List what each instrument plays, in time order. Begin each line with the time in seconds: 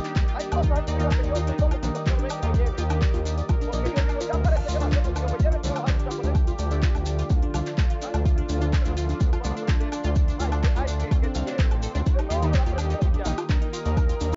Already playing: synth stab D#3 A#3 D#4, analog synth lead G4, ambient pad G4 A#4 D#5 A#5, analog synth pad A#4 D#5 G5 D#6
0.04 synth arpeggio sound D4, clap, closed hi-hat, maracas
0.16 analog synth bass D#2, synth arpeggio sound D5, kick, clap, closed hi-hat, maracas
0.28 synth arpeggio sound F4, closed hi-hat
0.40 synth arpeggio sound D4, open hi-hat, maracas
0.52 analog synth bass D#2, synth arpeggio sound D5, closed hi-hat, low woodblock, maracas
0.63 analog synth lead D#4, synth arpeggio sound F4, kick, closed hi-hat, maracas
0.76 synth arpeggio sound D4, closed hi-hat
0.87 analog synth bass D#2, synth arpeggio sound D5, open hi-hat, maracas
1.00 synth stab D#3 A#3 D#4, synth arpeggio sound F4, closed hi-hat, maracas
1.11 synth arpeggio sound D4, kick, clap, closed hi-hat, low woodblock, maracas
1.23 analog synth bass D#2, synth arpeggio sound D5, closed hi-hat, maracas
1.35 synth arpeggio sound F4, open hi-hat, maracas
1.47 synth arpeggio sound D4, closed hi-hat, maracas
1.59 analog synth bass D#2, synth arpeggio sound D5, kick, closed hi-hat, maracas
1.71 synth arpeggio sound F4, closed hi-hat, low woodblock
1.83 analog synth bass A#1, synth stab D#3 A#3 D#4, synth arpeggio sound D4, open hi-hat, maracas
1.95 synth arpeggio sound D5, closed hi-hat, maracas
2.06 analog synth bass D#2, synth arpeggio sound F4, analog synth lead G4, kick, clap, closed hi-hat, maracas
2.19 synth arpeggio sound D4, closed hi-hat
2.30 synth arpeggio sound D5, open hi-hat, low woodblock, maracas
2.42 analog synth bass D#2, synth arpeggio sound F4, closed hi-hat, maracas
2.54 synth arpeggio sound D4, kick, closed hi-hat, maracas
2.66 synth arpeggio sound D5, closed hi-hat
2.78 analog synth bass D#2, synth arpeggio sound F4, open hi-hat, maracas
2.90 synth stab D#3 A#3 D#4, synth arpeggio sound D4, closed hi-hat, low woodblock, maracas
3.02 synth arpeggio sound D5, kick, clap, closed hi-hat, maracas
3.14 analog synth bass D#2, synth arpeggio sound F4, open hi-hat, maracas
3.25 synth arpeggio sound D4, open hi-hat, maracas
3.38 synth arpeggio sound D5, closed hi-hat, maracas
3.49 analog synth bass A#1, synth arpeggio sound F4, analog synth lead A#4, kick, closed hi-hat, swell, low woodblock, maracas
3.61 synth arpeggio sound D4, closed hi-hat, maracas
3.73 analog synth bass A#1, synth stab D#3 A#3 D#4, synth arpeggio sound D5, open hi-hat, maracas
3.85 synth arpeggio sound F4, clap, closed hi-hat, maracas
3.96 analog synth bass D#2, synth arpeggio sound D4, kick, clap, closed hi-hat, maracas
4.09 synth arpeggio sound D5, closed hi-hat, low woodblock, maracas
4.21 synth arpeggio sound F4, open hi-hat, maracas
4.33 analog synth bass D2, synth arpeggio sound D4, closed hi-hat, maracas
4.44 synth arpeggio sound D4, analog synth lead F4, ambient pad F4, analog synth pad A4 D5 F5 D6, kick, closed hi-hat, crash, maracas
4.57 synth arpeggio sound D4, closed hi-hat, low woodblock
4.64 synth arpeggio sound F4, ambient pad A4, open hi-hat
4.68 analog synth bass D2, maracas
4.76 ambient pad D5
4.80 synth stab D3 A3 D4, synth arpeggio sound D4, closed hi-hat, maracas
4.92 synth arpeggio sound D4, kick, clap, closed hi-hat, maracas
5.04 analog synth bass D2, synth arpeggio sound F4, closed hi-hat, maracas
5.11 ambient pad A5
5.16 synth arpeggio sound D4, open hi-hat, low woodblock, maracas
5.28 synth arpeggio sound D4, closed hi-hat, maracas
5.40 analog synth bass D2, synth arpeggio sound F4, kick, closed hi-hat, maracas
5.52 synth arpeggio sound D4, closed hi-hat
5.63 analog synth bass C2, synth stab D3 A3 D4, synth arpeggio sound D4, open hi-hat, maracas
5.76 synth arpeggio sound F4, closed hi-hat, low woodblock, maracas
5.87 analog synth bass D2, synth arpeggio sound D4, analog synth lead G4, kick, clap, closed hi-hat, maracas
6.00 synth arpeggio sound D4, closed hi-hat
6.11 synth arpeggio sound F4, open hi-hat, maracas
6.23 analog synth bass D2, synth arpeggio sound D4, closed hi-hat, maracas
6.35 synth arpeggio sound D4, kick, closed hi-hat, low woodblock, maracas
6.47 synth arpeggio sound F4, closed hi-hat, maracas
6.59 analog synth bass D2, synth arpeggio sound D4, open hi-hat, maracas
6.71 synth stab D3 A3 D4, synth arpeggio sound D4, closed hi-hat, maracas
6.83 synth arpeggio sound F4, kick, clap, closed hi-hat, maracas
6.95 analog synth bass D2, synth arpeggio sound D4, open hi-hat, low woodblock, maracas
7.06 synth arpeggio sound D4, open hi-hat, maracas
7.19 synth arpeggio sound F4, closed hi-hat, maracas
7.30 analog synth bass D2, synth arpeggio sound D4, analog synth lead F4, kick, closed hi-hat, maracas
7.43 synth arpeggio sound D4, closed hi-hat
7.54 analog synth bass C2, synth stab D3 A3 D4, synth arpeggio sound F4, open hi-hat, low woodblock, maracas
7.66 synth arpeggio sound D4, clap, closed hi-hat, maracas
7.78 analog synth bass D2, synth arpeggio sound D4, kick, clap, closed hi-hat, maracas
7.90 synth arpeggio sound F4, closed hi-hat
8.02 synth arpeggio sound D4, open hi-hat, maracas
8.14 analog synth bass D2, synth arpeggio sound D4, closed hi-hat, low woodblock, maracas
8.25 analog synth lead F4, synth arpeggio sound F4, analog synth pad C6, kick, closed hi-hat, maracas
8.38 synth arpeggio sound D4, closed hi-hat
8.49 analog synth bass D2, synth arpeggio sound D4, open hi-hat, maracas
8.61 synth stab D3 A3 D4, synth arpeggio sound F4, closed hi-hat, maracas
8.73 synth arpeggio sound D4, kick, clap, closed hi-hat, low woodblock, maracas
8.85 analog synth bass D2, synth arpeggio sound D4, closed hi-hat, maracas
8.97 synth arpeggio sound F4, open hi-hat, maracas
9.09 synth arpeggio sound D4, closed hi-hat, maracas
9.20 analog synth bass D2, synth arpeggio sound D4, kick, closed hi-hat, maracas
9.33 synth arpeggio sound F4, closed hi-hat, low woodblock
9.44 analog synth bass C2, synth stab D3 A3 D4, synth arpeggio sound D4, open hi-hat, maracas
9.57 synth arpeggio sound D4, closed hi-hat, maracas
9.68 analog synth bass D2, analog synth lead D4, synth arpeggio sound F4, kick, clap, closed hi-hat, maracas
9.81 synth arpeggio sound D4, closed hi-hat
9.92 synth arpeggio sound D4, open hi-hat, low woodblock, maracas
10.04 analog synth bass D2, synth arpeggio sound F4, closed hi-hat, maracas
10.16 synth arpeggio sound D4, kick, closed hi-hat, maracas
10.28 synth arpeggio sound D4, closed hi-hat, maracas
10.40 analog synth bass D2, synth arpeggio sound F4, open hi-hat, maracas
10.52 synth stab D3 A3 D4, synth arpeggio sound D4, closed hi-hat, low woodblock, maracas
10.64 synth arpeggio sound D4, kick, clap, closed hi-hat, maracas
10.76 analog synth bass D2, synth arpeggio sound F4, open hi-hat, maracas
10.87 synth arpeggio sound D4, open hi-hat, maracas
11.00 synth arpeggio sound D4, closed hi-hat, maracas
11.11 analog synth bass D2, analog synth lead C4, synth arpeggio sound F4, kick, closed hi-hat, low woodblock, maracas
11.24 synth arpeggio sound D4, closed hi-hat
11.35 analog synth bass C2, synth stab D3 A3 D4, synth arpeggio sound F5, open hi-hat, maracas
11.47 synth arpeggio sound D4, clap, closed hi-hat, maracas
11.59 analog synth bass A1, synth arpeggio sound A3, kick, clap, closed hi-hat, maracas
11.71 synth arpeggio sound A4, closed hi-hat, low woodblock
11.82 synth arpeggio sound A4, open hi-hat, maracas
11.95 analog synth bass D2, synth arpeggio sound D4, closed hi-hat, maracas
12.06 synth arpeggio sound D4, analog synth lead G4, ambient pad G4, analog synth pad A#4 D#5 G5 D#6, kick, closed hi-hat, maracas
12.19 synth arpeggio sound D#4, closed hi-hat, low woodblock
12.24 ambient pad A#4
12.30 analog synth bass D#2, synth arpeggio sound F4, open hi-hat, maracas
12.42 synth stab D#3 A#3 D#4, synth arpeggio sound D4, closed hi-hat, maracas
12.53 synth arpeggio sound D#4, kick, clap, closed hi-hat, maracas
12.58 ambient pad D#5 A#5
12.66 analog synth bass D#2, synth arpeggio sound F4, closed hi-hat, maracas
12.78 synth arpeggio sound D4, open hi-hat, low woodblock, maracas
12.90 synth arpeggio sound D#4, closed hi-hat, maracas
13.01 analog synth bass D#2, synth arpeggio sound F4, kick, closed hi-hat, maracas
13.14 synth arpeggio sound D4, closed hi-hat
13.25 analog synth bass A#1, synth stab D#3 A#3 D#4, synth arpeggio sound D#4, open hi-hat, maracas
13.38 synth arpeggio sound F4, closed hi-hat, low woodblock, maracas
13.49 analog synth bass D#2, synth arpeggio sound D4, analog synth lead A#4, kick, clap, closed hi-hat, maracas
13.62 synth arpeggio sound D#4, closed hi-hat
13.73 synth arpeggio sound F4, open hi-hat, maracas
13.85 analog synth bass D#2, synth arpeggio sound D4, closed hi-hat, maracas
13.97 synth arpeggio sound D#4, kick, closed hi-hat, low woodblock, maracas
14.09 synth arpeggio sound F4, closed hi-hat, maracas
14.21 analog synth bass D#2, synth arpeggio sound D4, open hi-hat, maracas